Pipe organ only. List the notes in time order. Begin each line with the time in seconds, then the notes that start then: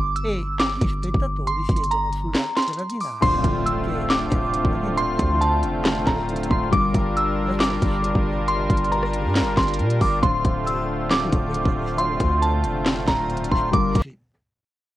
3.22 D3 A3 C4 F4
6.73 G3 D4 A#4
10.23 D3 A3 C4
13.73 G3 D4 F4 A#4